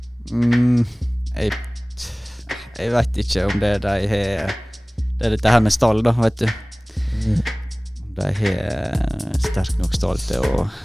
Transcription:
0.00 0.99 B1 medium
0.00 shaker soft
0.27 shaker medium
0.42 clap soft
0.42 shaker medium
0.52 clap medium
0.52 shaker soft
0.77 shaker medium
0.91 shaker medium
1.01 2.98 B1 medium
1.01 shaker soft
1.26 shaker medium
1.41 shaker soft
1.51 clap loud
1.51 shaker soft
1.76 shaker medium
1.90 shaker soft
2.01 shaker soft
2.25 shaker medium
2.40 shaker soft
2.50 clap loud
2.50 shaker soft
2.75 shaker medium
2.89 shaker soft
3.00 4.96 B1 medium
3.00 shaker soft
3.24 shaker medium
3.39 shaker soft
3.49 clap loud
3.49 shaker soft
3.74 shaker medium
3.89 shaker soft
3.99 shaker soft
4.24 shaker medium
4.38 clap soft
4.38 shaker soft
4.48 clap medium
4.48 shaker soft
4.73 shaker medium
4.88 shaker soft
4.98 6.94 B1 medium
4.98 shaker soft
5.23 shaker medium
5.37 shaker soft
5.48 clap loud
5.48 shaker soft
5.73 shaker medium
5.87 shaker soft
5.98 shaker soft
6.22 shaker medium
6.37 shaker soft
6.47 clap medium
6.47 shaker soft
6.72 shaker medium
6.86 shaker soft
6.97 8.93 B1 medium
6.97 shaker soft
7.21 shaker medium
7.36 shaker soft
7.46 clap medium
7.46 shaker soft
7.71 shaker medium
7.86 shaker soft
7.96 shaker soft
8.20 shaker medium
8.35 clap soft
8.35 shaker soft
8.45 clap medium
8.45 shaker soft
8.70 shaker medium
8.85 shaker soft
8.95 kick loud
8.95 closed hi-hat medium
8.95 shaker medium
9.10 shaker soft
9.20 shaker medium
9.34 9.48 B1 loud
9.34 closed hi-hat soft
9.34 shaker soft
9.44 kick loud
9.44 cross-stick loud
9.44 clap loud
9.44 closed hi-hat medium
9.44 shaker medium
9.59 9.65 B1 medium
9.59 shaker soft
9.69 10.35 A1 medium
9.69 shaker medium
9.84 closed hi-hat soft
9.84 shaker soft
9.94 kick loud
9.94 closed hi-hat medium
9.94 shaker medium
10.09 shaker soft
10.19 shaker loud
10.33 10.62 F#1 loud
10.33 closed hi-hat soft
10.33 shaker soft
10.43 kick loud
10.43 cross-stick loud
10.43 clap loud
10.43 closed hi-hat medium
10.43 shaker medium
10.58 closed hi-hat soft
10.58 shaker soft

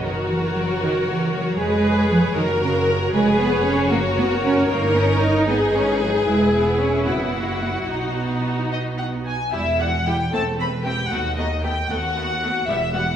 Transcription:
0.03 1.55 F#1 medium
0.03 0.29 D#3 medium
0.03 1.55 F#4 medium
0.03 1.56 F#4 medium
0.03 1.55 A#4 medium
0.03 3.10 C#5 soft
0.29 0.55 E3 medium
0.55 0.81 F#3 medium
0.81 0.89 D#3 medium
1.08 1.33 E3 medium
1.33 1.59 F#3 medium
1.58 2.35 F1 medium
1.58 2.09 G#3 medium
1.58 2.32 G#4 medium
1.58 2.35 G#4 medium
1.58 2.32 B4 medium
2.10 2.18 F3 medium
2.35 3.12 F#1 medium
2.35 2.44 D#3 medium
2.35 3.10 F#4 medium
2.35 3.10 A#4 medium
2.35 3.14 A#4 medium
2.61 2.87 C#3 medium
3.13 3.90 F1 medium
3.13 3.38 G#3 medium
3.13 3.87 G#4 medium
3.13 3.90 G#4 medium
3.13 3.87 B4 medium
3.13 5.44 C#5 medium
3.39 3.65 B3 medium
3.65 3.91 C#4 medium
3.90 4.70 F#1 medium
3.90 4.00 A#3 medium
3.90 4.69 F#4 medium
3.90 4.65 F#4 medium
3.90 5.44 A#4 medium
4.17 4.25 B3 medium
4.44 4.69 C#4 medium
4.69 5.46 G1 medium
4.69 4.95 A#3 medium
4.69 6.24 D#4 medium
4.69 5.46 A#4 medium
4.96 5.22 C#4 medium
5.22 5.48 D#4 medium
5.48 6.27 G#1 medium
5.48 5.56 B3 medium
5.48 7.04 G#4 medium
5.48 7.03 G#4 medium
5.48 7.03 B4 medium
5.75 6.00 C#4 medium
6.01 6.09 F#3 medium
6.27 7.06 E1 medium
6.27 6.53 G#3 medium
6.27 7.86 E4 medium
6.54 6.80 B3 medium
6.81 7.07 C#4 medium
7.07 7.89 F#1 soft
7.07 7.35 B3 medium
7.07 7.87 E4 soft
7.07 9.29 F#4 medium
7.07 8.62 F#5 medium
7.35 7.61 A#3 medium
7.62 7.70 A#3 medium
7.89 9.30 B1 soft
7.89 9.24 B3 medium
7.89 9.13 D#4 soft
7.89 9.29 D#4 soft
8.72 8.80 D#5 soft
8.98 9.06 F#5 soft
9.27 9.53 G#5 soft
9.53 10.23 E1 soft
9.53 10.23 E2 soft
9.53 9.61 G3 soft
9.53 9.78 E4 soft
9.53 9.61 E4 soft
9.53 9.78 E5 medium
9.80 9.88 G3 soft
9.80 9.88 E4 soft
9.80 9.88 F#4 soft
9.80 10.07 F#5 medium
10.05 10.15 G3 soft
10.05 10.15 E4 soft
10.05 10.13 G4 soft
10.05 10.33 G5 soft
10.32 11.01 E1 soft
10.32 11.02 E2 soft
10.32 10.41 A3 soft
10.32 10.41 C4 soft
10.32 10.58 A4 soft
10.32 10.41 A5 medium
10.58 10.67 A3 soft
10.58 10.67 C4 soft
10.58 10.84 B4 soft
10.58 10.68 B5 medium
10.84 10.93 A3 soft
10.84 10.93 C4 soft
10.84 11.10 G4 soft
10.84 11.10 G5 medium
11.10 11.80 D#2 soft
11.10 11.81 D#2 soft
11.10 11.19 A3 soft
11.10 11.19 B3 soft
11.10 11.36 F#4 soft
11.10 11.37 F#5 medium
11.37 11.46 A3 soft
11.37 11.46 B3 soft
11.37 11.45 D#4 soft
11.37 11.63 D#5 soft
11.63 11.72 A3 soft
11.63 11.72 B3 soft
11.63 11.71 G4 soft
11.63 11.89 G5 medium
11.90 12.58 D#2 soft
11.90 12.59 D#2 soft
11.90 11.99 A3 soft
11.90 11.98 B3 soft
11.90 12.66 F#4 soft
11.90 12.68 F#5 medium
12.16 12.24 A3 soft
12.16 12.25 B3 soft
12.43 12.51 A3 soft
12.43 12.51 B3 soft
12.68 13.16 E1 medium
12.68 13.16 E2 soft
12.68 12.77 G3 soft
12.68 12.77 B3 soft
12.68 12.76 E4 soft
12.68 12.94 E5 medium
12.94 13.02 G3 soft
12.94 13.02 B3 soft
12.94 13.02 F#4 soft
12.94 13.16 F#5 medium

